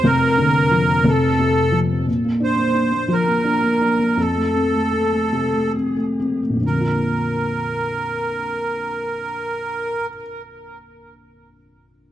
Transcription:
<<
  \new Staff \with { instrumentName = "Accordion" } { \time 6/8 \key bes \major \tempo 4. = 50 bes'4. a'4 r8 | r8 c''4 bes'4. | a'2 r4 | bes'2.~ |
bes'2. | }
  \new Staff \with { instrumentName = "Felt piano" } { \time 6/8 \key bes \major <f,, f,>8 d8 f8 <f,, f,>8 c8 f8 | bes,16 bes16 d'16 bes16 d'16 bes16 f16 bes16 d'16 bes16 d'16 bes16 | f,16 a16 c'16 a16 c'16 a16 c16 a16 c'16 a16 c'16 a16 | <bes,, f, d f bes f'>2.~ |
<bes,, f, d f bes f'>2. | }
>>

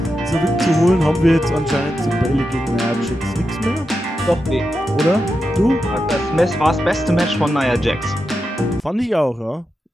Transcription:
<<
  \new Staff \with { instrumentName = "Analog synth lead" } { \time 4/4 \key aes \lydian \tempo 4 = 109 d'8 f'4 bes'4 aes'16 g'8. f'8 | g'2 r2 | ees'8 g'4 bes'4 aes'8 g'8 f'16 ees'16~ | ees'2~ ees'8. r4 r16 | }
  \new Staff \with { instrumentName = "Clean electric guitar" } { \time 4/4 \key aes \lydian r16 <bes d' g' c''>16 <bes d' g' d''>16 r16 <bes d' g' c''>16 r8 <bes d' g' c''>16 r16 <bes d' g' c''>16 <bes d' g' c''>16 r16 <bes d' g' c''>16 r8 <bes d' g' c''>16 | r16 <bes d' g' d''>16 <bes d' g' c''>16 r16 <bes d' g' c''>16 r8 <bes d' g' c''>16 r16 <bes d' g' c''>16 <bes d' g' d''>16 r8 <bes d' g' c''>16 <bes d' g' d''>16 r16 | r16 <bes ees' g' c''>16 <bes ees' g' d''>16 r16 <bes ees' g' c''>16 r8 <bes ees' g' c''>16 r16 <bes ees' g' c''>16 <bes ees' g' c''>16 r16 <bes ees' g' c''>16 r8 <bes ees' g' c''>16 | r16 <bes ees' g' d''>16 <bes ees' g' c''>16 r16 <bes ees' g' c''>16 r8 <bes ees' g' c''>16 r16 <bes ees' g' c''>16 <bes ees' g' d''>16 r8 <bes ees' g' c''>16 r8 | }
  \new Staff \with { instrumentName = "Tine electric piano" } { \time 4/4 \key aes \lydian <g c' d' f' bes'>16 r16 <f' c''>16 <g c' d' f' bes'>8. r2 r8 | <g c' d' f' bes'>16 r16 <f' g'>16 <g c' d' f' bes'>8. r4. g''4 | <aes c' ees' g' bes'>16 r16 <g' bes'>16 <aes c' ees' g' bes'>8. r2 r8 | <aes c' ees' g' bes'>16 r16 <g' bes'>16 <aes c' ees' g' bes'>8. r4. ees''8 <g c' d' f' bes' g''>8 | }
  \new Staff \with { instrumentName = "Analog synth pad" } { \time 4/4 \key aes \lydian << { g'1~ | g'1 | g'1~ | g'1 | } \\ { <bes d'>1~ | <bes d'>1 | <aes c'>1~ | <aes c'>2.~ <aes c'>8 <bes d'>8 | } >> }
  \new Staff \with { instrumentName = "Analog synth bass" } { \clef bass \time 4/4 \key aes \lydian bes,,8 r16 bes,,16 bes,16 bes,16 r16 g,16 g,,8 bes,,8 g,,8 a,,8 | bes,,8 r16 bes,,16 bes,16 bes,16 r16 g,16 bes,,8 g,,8 r8 g,,8 | aes,,8 r16 aes,,16 aes,16 aes,16 r16 aes,,16 bes,,8 aes,,8 c,8 g,,8 | aes,,8 r16 aes,,16 aes,16 aes,16 r16 bes,,16 aes,,8 g,,8 r8 bes,,8 | }
  \new DrumStaff \with { instrumentName = "Drums" } \drummode { \time 4/4 <hh bd>8 hh16 hh16 <hc hh sn>16 hh16 <hh bd>16 hh16 <hh bd>8 <hh bd>16 hh16 <hc hh sn>8 hh16 hh16 | <hh bd>8 <hh bd>16 hh16 <hc hh sn>16 hh16 <hh bd>16 hh16 <hh bd>16 hh16 hh16 hh16 <hc hh sn>16 hh16 hho16 <hh bd>16 | <hh bd>8 hh16 hh16 <hc hh sn>16 hh16 <hh bd>16 hh16 <hh bd>8 <hh bd>16 hh16 <hc hh sn>8 hh16 hh16 | <hh bd>8 <hh bd>16 hh16 <hc hh sn>16 hh16 hh16 hh16 <hh bd>8 hh16 hh16 <hc hh sn>8 hh16 <hh bd>16 | }
>>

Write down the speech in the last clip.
zurückzuholen, haben wir jetzt anscheinend zu Bailey gegen Nia Jax nichts mehr, Doch, nee. oder? Du? Ja, das Mess war das beste Match von Nia Jax. Fand ich auch, ja.